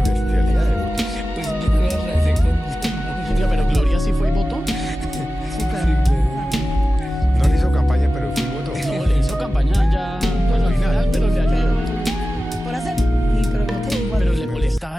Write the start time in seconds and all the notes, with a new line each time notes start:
Already playing: F#4 F#5
0.04 G#1 G#3 B3 D#4 F#4 A#4 A#5, kick, closed hi-hat
0.09 B4
0.54 F5
0.75 D#2
0.98 snare, closed hi-hat
1.44 D#5, closed hi-hat
1.67 kick
1.90 D#2 D#5, closed hi-hat
2.14 D#2
2.36 F#5, kick, closed hi-hat
2.82 snare, closed hi-hat
3.28 D1 G#3 D#4 F#4 A#4 C#5
3.72 D#1 D#3 C#4 D#4, kick, closed hi-hat
3.76 F#4 C#5
4.23 F5
4.44 A#1
4.67 F#5, snare, closed hi-hat
5.13 closed hi-hat
5.60 A#1 F#5, closed hi-hat
5.83 A#1
6.06 G#5, kick, closed hi-hat
6.51 G#1 D#3 C#4 D#4 F#4 C#5, snare, closed hi-hat
6.75 G#1
7.00 F#5
7.21 C2
7.42 C#2 C#3 B3 C#4 D#4, kick, closed hi-hat
7.46 F#4 A#4
7.54 B4
7.92 F5
8.13 G#1
8.36 snare, closed hi-hat
8.82 D#5, closed hi-hat
9.05 kick
9.29 G#1 D#5, closed hi-hat
9.52 G#1
9.74 G#5, kick, closed hi-hat
10.20 F1 E3 F3 G3 C4 G4 A4 F5, snare, closed hi-hat
10.67 D#1 D5
11.11 E1 E3 B3 D#4 F#4 G#4 D#5, closed hi-hat
11.15 F#4 G#4
11.45 F5
11.76 F#5
11.83 A#1
12.05 G#5, snare, closed hi-hat
12.37 F#5
12.52 closed hi-hat
12.76 F5
12.96 A#1 A#2 G#3 A#3 D#4 F4, closed hi-hat
13.01 G#4
13.21 F1
13.44 closed hi-hat
13.69 cross-stick
13.90 G#1 A#4, snare, closed hi-hat
14.13 G#1
14.60 G1